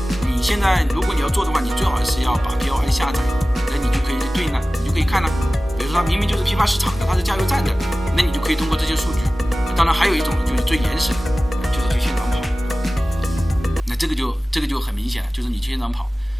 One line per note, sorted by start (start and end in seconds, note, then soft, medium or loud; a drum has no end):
0.00 0.20 F#3 medium
0.00 0.25 F#3 medium
0.00 0.20 E4 medium
0.00 0.25 E4 medium
0.00 0.20 G#4 medium
0.00 0.25 G#4 medium
0.00 0.20 A#4 medium
0.00 0.25 C#5 loud
0.10 snare medium
0.10 shaker medium
0.22 0.60 B1 loud
0.22 0.87 B3 medium
0.22 2.33 B3 medium
0.22 4.44 D#4 medium
0.22 0.87 F#4 medium
0.22 4.44 A#4 medium
0.22 0.88 A#4 medium
0.22 0.88 D#5 medium
0.22 kick loud
0.22 high agogo medium
0.22 shaker medium
0.37 shaker medium
0.49 cross-stick medium
0.49 open hi-hat medium
0.49 high agogo medium
0.49 shaker loud
0.63 0.88 B1 medium
0.63 shaker medium
0.76 kick loud
0.76 low woodblock medium
0.76 shaker medium
0.90 1.18 A#1 medium
0.90 cross-stick medium
0.90 high agogo medium
0.90 shaker medium
1.02 1.55 B3 medium
1.02 1.55 F#4 medium
1.02 1.56 A#4 medium
1.02 1.56 F#5 loud
1.02 cross-stick loud
1.02 open hi-hat medium
1.02 shaker loud
1.16 1.52 G#1 medium
1.16 high agogo medium
1.16 shaker medium
1.28 kick loud
1.28 shaker medium
1.44 shaker medium
1.55 cross-stick loud
1.55 open hi-hat medium
1.55 high agogo medium
1.55 shaker loud
1.69 2.23 B3 medium
1.69 2.23 F#4 medium
1.69 2.23 A#4 medium
1.69 2.24 D#5 loud
1.69 shaker medium
1.81 kick medium
1.81 high agogo medium
1.81 low woodblock medium
1.81 shaker medium
1.96 2.07 A#1 medium
1.96 shaker medium
2.08 2.33 B1 medium
2.08 cross-stick loud
2.08 open hi-hat medium
2.08 high agogo medium
2.08 shaker loud
2.23 shaker medium
2.34 2.73 B1 loud
2.34 2.99 B3 medium
2.34 6.29 C#4 medium
2.34 3.00 F#4 medium
2.34 3.00 A#4 medium
2.34 3.01 C#5 medium
2.34 kick loud
2.34 high agogo medium
2.34 shaker medium
2.50 shaker medium
2.61 cross-stick medium
2.61 snare medium
2.61 open hi-hat medium
2.61 high agogo medium
2.61 shaker loud
2.76 3.12 A#1 medium
2.76 shaker medium
2.88 kick loud
2.88 low woodblock medium
2.88 shaker medium
3.02 cross-stick medium
3.02 high agogo medium
3.02 shaker medium
3.14 3.39 B1 loud
3.14 3.47 B3 medium
3.14 3.47 F#4 medium
3.14 3.48 A#4 medium
3.14 3.48 D#5 loud
3.14 cross-stick loud
3.14 open hi-hat medium
3.14 shaker loud
3.29 high agogo medium
3.29 shaker medium
3.41 3.79 A#1 loud
3.41 kick loud
3.41 shaker medium
3.55 4.29 B3 medium
3.55 4.30 F#4 medium
3.55 3.68 A#4 medium
3.55 3.69 F#5 medium
3.55 snare medium
3.55 shaker medium
3.67 cross-stick loud
3.67 open hi-hat medium
3.67 high agogo medium
3.67 shaker loud
3.82 3.93 G#1 medium
3.82 3.94 F#5 medium
3.82 3.94 D#6 medium
3.82 shaker medium
3.94 4.08 C#6 medium
3.94 kick medium
3.94 clap medium
3.94 high agogo medium
3.94 low woodblock medium
3.94 shaker medium
4.09 4.21 D#5 medium
4.09 4.20 B5 medium
4.09 shaker medium
4.20 4.35 B4 medium
4.20 4.35 G#5 medium
4.20 cross-stick loud
4.20 open hi-hat medium
4.20 high agogo medium
4.20 shaker loud
4.35 4.61 A#4 medium
4.35 4.61 F#5 medium
4.35 snare medium
4.35 shaker medium
4.47 4.85 E2 loud
4.47 5.12 E3 medium
4.47 6.31 E3 medium
4.47 6.31 B3 medium
4.47 5.12 E4 medium
4.47 4.96 G4 medium
4.47 6.31 G4 medium
4.47 5.13 G4 medium
4.47 4.55 C5 medium
4.47 4.97 C#5 medium
4.47 4.97 E5 loud
4.47 kick loud
4.47 high agogo medium
4.47 shaker medium
4.55 5.16 C#5 medium
4.62 shaker medium
4.74 cross-stick medium
4.74 open hi-hat medium
4.74 high agogo medium
4.74 shaker loud
4.89 5.13 E2 loud
4.89 shaker medium
5.00 kick loud
5.00 low woodblock medium
5.00 shaker medium
5.15 5.40 D#2 loud
5.15 cross-stick loud
5.15 high agogo medium
5.15 shaker medium
5.26 5.80 E3 medium
5.26 5.80 E4 medium
5.26 5.81 G4 medium
5.26 5.81 A#4 loud
5.26 cross-stick loud
5.26 open hi-hat medium
5.26 shaker loud
5.41 5.77 C#2 medium
5.41 high agogo medium
5.41 shaker medium
5.53 5.91 G4 medium
5.53 5.91 C#5 medium
5.53 5.91 E5 loud
5.53 kick loud
5.53 shaker medium
5.69 shaker medium
5.80 cross-stick loud
5.80 open hi-hat medium
5.80 high agogo medium
5.80 shaker loud
5.94 6.33 E3 medium
5.94 6.32 E4 medium
5.94 6.06 G4 medium
5.94 6.34 G4 medium
5.94 6.06 C#5 medium
5.94 6.34 D#5 loud
5.94 6.06 E5 medium
5.94 shaker medium
6.06 kick medium
6.06 high agogo medium
6.06 low woodblock medium
6.06 shaker medium
6.21 6.35 E2 medium
6.21 shaker medium
6.33 6.58 F#2 loud
6.33 7.18 F#3 loud
6.33 8.70 F#3 medium
6.33 8.70 E4 medium
6.33 7.19 E4 medium
6.33 8.70 G#4 medium
6.33 6.47 G#4 medium
6.33 7.19 G#4 medium
6.33 6.41 A4 medium
6.33 8.70 A#4 medium
6.33 6.47 A#4 medium
6.33 6.47 E5 medium
6.33 cross-stick loud
6.33 open hi-hat medium
6.33 high agogo medium
6.33 shaker loud
6.41 7.23 A#4 loud
6.48 shaker medium
6.59 6.98 F#2 loud
6.59 6.97 G#4 loud
6.59 6.97 A#4 medium
6.59 6.97 E5 loud
6.59 kick loud
6.59 high agogo medium
6.59 shaker medium
6.75 shaker medium
6.86 cross-stick medium
6.86 snare medium
6.86 open hi-hat medium
6.86 high agogo medium
6.86 shaker loud
7.00 7.37 E2 medium
7.00 7.12 G#4 medium
7.00 7.12 A#4 medium
7.00 7.12 E5 medium
7.00 shaker medium
7.13 kick loud
7.13 low woodblock medium
7.13 shaker medium
7.27 high agogo medium
7.27 shaker medium
7.39 7.68 F#2 loud
7.39 7.71 F#3 medium
7.39 7.72 E4 medium
7.39 7.53 G#4 medium
7.39 7.72 G#4 medium
7.39 7.53 A#4 medium
7.39 7.73 A#4 loud
7.39 7.53 E5 medium
7.39 cross-stick loud
7.39 open hi-hat medium
7.39 shaker loud
7.54 high agogo medium
7.54 shaker medium
7.65 8.04 E2 loud
7.65 7.80 G#4 loud
7.65 7.80 A#4 medium
7.65 7.80 E5 loud
7.65 kick loud
7.65 shaker medium
7.80 8.54 F#3 medium
7.80 8.19 E4 medium
7.80 8.19 G#4 medium
7.80 8.20 A#4 medium
7.80 snare medium
7.80 shaker medium
7.92 cross-stick loud
7.92 open hi-hat medium
7.92 high agogo medium
7.92 shaker loud
8.07 8.18 D#2 medium
8.07 8.42 G#4 medium
8.07 8.43 A#4 medium
8.07 8.43 E5 medium
8.07 shaker medium
8.18 8.34 E4 medium
8.18 8.33 C#5 medium
8.18 kick medium
8.18 high agogo medium
8.18 low woodblock medium
8.18 shaker medium
8.34 8.45 F#4 medium
8.34 8.45 D#5 medium
8.34 shaker medium
8.45 8.70 G#4 medium
8.45 8.60 G#4 medium
8.45 8.70 A#4 medium
8.45 8.70 E5 medium
8.45 8.60 E5 medium
8.45 cross-stick loud
8.45 open hi-hat medium
8.45 high agogo medium
8.45 shaker loud
8.60 8.86 E4 medium
8.60 8.86 C#5 medium
8.60 snare medium
8.60 shaker medium
8.71 9.10 B1 loud
8.71 12.93 F#3 medium
8.71 9.37 B3 medium
8.71 13.80 B3 medium
8.71 12.93 D#4 medium
8.71 9.37 F#4 medium
8.71 9.21 A#4 loud
8.71 9.37 A#4 medium
8.71 9.21 B4 medium
8.71 9.22 D#5 loud
8.71 9.38 D#5 loud
8.71 kick loud
8.71 high agogo medium
8.71 shaker medium
8.87 shaker medium
8.99 cross-stick medium
8.99 open hi-hat medium
8.99 high agogo medium
8.99 shaker loud
9.14 9.38 B1 medium
9.14 shaker medium
9.25 kick loud
9.25 low woodblock medium
9.25 shaker medium
9.40 9.68 A#1 medium
9.40 cross-stick medium
9.40 high agogo medium
9.40 shaker medium
9.51 10.05 B3 medium
9.51 10.05 F#4 medium
9.51 10.05 A#4 medium
9.51 10.06 F#5 medium
9.51 cross-stick loud
9.51 open hi-hat medium
9.51 shaker loud
9.66 10.02 G#1 medium
9.66 high agogo medium
9.66 shaker medium
9.78 10.16 A#4 loud
9.78 10.16 B4 medium
9.78 10.16 D#5 loud
9.78 kick loud
9.78 shaker medium
9.94 shaker medium
10.05 cross-stick loud
10.05 open hi-hat medium
10.05 high agogo medium
10.05 shaker loud
10.19 10.72 B3 medium
10.19 10.73 F#4 medium
10.19 10.31 A#4 medium
10.19 10.73 A#4 medium
10.19 10.31 B4 medium
10.19 10.31 D#5 medium
10.19 10.73 D#5 loud
10.19 shaker medium
10.31 kick medium
10.31 high agogo medium
10.31 low woodblock medium
10.31 shaker medium
10.46 10.57 A#1 medium
10.46 shaker medium
10.58 10.82 B1 medium
10.58 10.72 A#4 medium
10.58 10.72 B4 medium
10.58 10.72 D#5 medium
10.58 cross-stick loud
10.58 open hi-hat medium
10.58 high agogo medium
10.58 shaker loud
10.73 shaker medium
10.84 11.22 B1 loud
10.84 11.49 B3 medium
10.84 11.49 F#4 medium
10.84 11.22 A#4 loud
10.84 11.50 A#4 medium
10.84 11.22 B4 medium
10.84 11.50 C#5 loud
10.84 11.22 D#5 loud
10.84 kick loud
10.84 high agogo medium
10.84 shaker medium
10.99 shaker medium
11.11 cross-stick medium
11.11 snare medium
11.11 open hi-hat medium
11.11 high agogo medium
11.11 shaker loud
11.25 11.61 A#1 medium
11.25 11.37 A#4 medium
11.25 11.37 B4 medium
11.25 11.37 D#5 medium
11.25 shaker medium
11.37 kick loud
11.37 low woodblock medium
11.37 shaker medium
11.52 cross-stick medium
11.52 high agogo medium
11.52 shaker medium
11.63 11.89 B1 loud
11.63 11.96 B3 medium
11.63 11.97 F#4 medium
11.63 11.78 A#4 medium
11.63 11.97 A#4 medium
11.63 11.78 B4 medium
11.63 11.78 D#5 medium
11.63 11.97 D#5 loud
11.63 11.89 A#5 medium
11.63 cross-stick loud
11.63 open hi-hat medium
11.63 shaker loud
11.78 high agogo medium
11.78 shaker medium
11.90 12.29 A#1 loud
11.90 12.04 A#4 loud
11.90 12.04 B4 medium
11.90 12.05 D#5 loud
11.90 12.41 G#5 medium
11.90 kick loud
11.90 shaker medium
12.05 12.79 B3 medium
12.05 12.79 F#4 medium
12.05 12.80 A#4 medium
12.05 12.43 F#5 medium
12.05 snare medium
12.05 shaker medium
12.17 cross-stick loud
12.17 open hi-hat medium
12.17 high agogo medium
12.17 shaker loud
12.32 12.43 G#1 loud
12.32 12.67 A#4 medium
12.32 12.68 B4 medium
12.32 12.68 D#5 medium
12.32 shaker medium
12.44 12.69 F#5 medium
12.44 kick medium
12.44 clap medium
12.44 high agogo medium
12.44 low woodblock medium
12.44 shaker medium
12.58 shaker medium
12.70 12.95 A#4 medium
12.70 12.95 B4 medium
12.70 12.95 D#5 medium
12.70 cross-stick loud
12.70 open hi-hat medium
12.70 high agogo medium
12.70 shaker loud
12.85 snare medium
12.85 shaker medium
12.96 13.35 E2 loud
12.96 13.61 E3 medium
12.96 13.80 E3 medium
12.96 13.80 C#4 medium
12.96 13.62 E4 medium
12.96 13.46 G4 loud
12.96 13.80 G4 medium
12.96 13.62 G4 medium
12.96 13.46 C#5 medium
12.96 13.62 C#5 loud
12.96 13.46 E5 loud
12.96 kick loud
12.96 high agogo medium
12.96 shaker medium
13.12 shaker medium
13.24 cross-stick medium
13.24 open hi-hat medium
13.24 high agogo medium
13.24 shaker loud
13.38 13.63 E2 loud
13.38 shaker medium
13.50 kick loud
13.50 low woodblock medium
13.50 shaker medium
13.64 13.80 D#2 medium
13.64 cross-stick medium
13.64 high agogo medium
13.64 shaker medium
13.76 13.80 E3 medium
13.76 13.80 E4 medium
13.76 cross-stick medium
13.76 open hi-hat medium
13.76 shaker loud